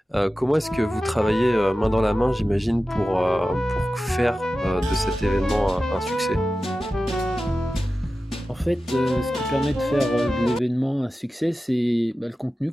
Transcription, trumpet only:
0.63 0.93 E4 medium
0.91 1.01 F#4 medium
1.02 1.09 G4 medium
1.18 1.31 A4 medium
1.29 1.74 B4 medium
1.75 1.89 A#4 medium
1.88 2.17 A4 medium
2.15 2.36 B4 medium
2.87 3.15 E4 medium
3.14 3.24 F#4 medium
3.25 3.42 G4 medium
3.40 3.54 A4 medium
3.53 3.98 B4 loud
3.98 4.08 G#4 medium
4.08 4.35 F#4 medium
4.39 4.58 B4 medium
4.56 4.74 C#5 medium
4.74 4.86 G#4 medium
4.85 5.12 A4 medium
5.23 5.39 B4 medium
5.41 5.66 C#5 medium
5.79 5.98 C5 loud
5.96 6.10 A4 medium
6.08 6.34 B4 medium
6.35 6.61 A4 medium
6.65 6.83 F#4 medium
6.82 6.91 A4 medium
6.92 7.08 G4 medium
7.11 7.41 F#4 medium
7.39 7.77 E4 medium
8.92 9.12 B4 medium
9.10 9.39 C5 medium
9.38 9.64 A4 medium
9.77 9.95 C5 medium
9.93 10.30 D5 loud
10.28 10.49 C5 medium
10.47 10.58 A4 medium

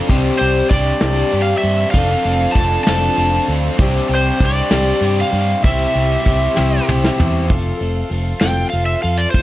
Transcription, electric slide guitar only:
0.39 0.69 C5 medium
0.70 1.50 D5 medium
1.42 1.57 F5 medium
1.58 1.90 E5 medium
1.90 2.56 F5 loud
2.52 2.83 A5 loud
2.84 3.51 A5 medium
4.15 4.45 C5 medium
4.45 5.23 D5 medium
5.21 5.64 F5 loud
5.65 6.84 E5 loud
8.41 8.70 G5 medium
8.70 8.86 F5 medium
8.86 9.02 E5 medium
9.03 9.19 F5 medium
9.18 9.31 D5 medium
9.31 9.42 C5 medium

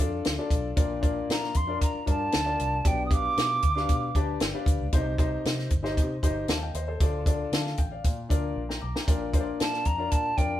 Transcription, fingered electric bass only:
0.00 0.21 F2 medium
0.26 0.37 D2 medium
0.51 0.72 B1 medium
0.77 1.20 A#1 medium
1.29 1.50 A#2 medium
1.55 1.77 F2 medium
1.95 muted fingered electric bass stroke soft
2.07 2.29 G2 medium
2.34 2.55 D2 medium
2.60 2.81 C2 medium
2.85 3.28 B1 loud
3.37 3.59 B2 medium
3.63 3.85 D2 medium
3.90 4.11 B2 loud
4.15 4.36 D2 medium
4.41 4.52 G1 medium
4.66 4.77 D2 medium
4.80 4.91 C#2 medium
4.93 5.36 C2 loud
5.45 5.66 C3 medium
5.71 5.99 G1 medium
5.97 6.19 C3 loud
6.23 6.44 G1 medium
6.48 6.70 D#2 medium
6.74 6.96 D#2 medium
7.01 7.43 D2 medium
7.52 7.74 D3 medium
7.79 8.00 A1 medium
8.05 8.26 A#2 loud
8.30 8.52 D2 medium
8.56 8.78 A#1 medium
8.82 8.93 B1 medium
9.08 9.51 A#1 medium
9.61 9.82 A#2 medium
9.86 10.07 F2 medium
10.12 10.34 A#2 medium
10.38 10.59 F2 medium

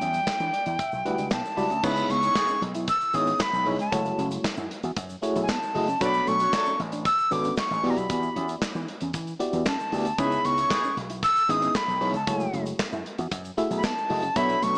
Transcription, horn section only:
1.83 2.04 B3 loud
1.83 2.04 E4 loud
1.83 2.04 G#4 loud
1.83 2.04 E5 loud
2.23 2.33 G#3 medium
2.23 2.33 C#4 medium
2.23 2.33 E4 medium
2.23 2.33 C#5 medium
2.35 2.57 E3 loud
2.35 2.57 G#3 loud
2.35 2.56 D#4 loud
2.35 2.57 G#4 loud
6.01 6.22 A3 loud
6.01 6.22 D4 loud
6.01 6.22 F#4 loud
6.01 6.22 D5 loud
6.40 6.50 A3 medium
6.40 6.50 C#4 medium
6.40 6.50 F#4 medium
6.40 6.50 C#5 loud
6.53 6.74 F#3 loud
6.53 6.74 A3 loud
6.53 6.74 D4 loud
6.53 6.74 A4 loud
10.18 10.39 B3 loud
10.18 10.39 E4 loud
10.18 10.39 G#4 loud
10.18 10.39 E5 loud
10.58 10.68 G#3 medium
10.58 10.68 C#4 medium
10.58 10.68 E4 medium
10.58 10.68 C#5 loud
10.71 10.92 E3 loud
10.71 10.92 G#3 loud
10.71 10.92 D#4 loud
10.71 10.92 G#4 loud
14.36 14.57 E4 loud
14.36 14.57 C#5 loud
14.36 14.57 E5 loud

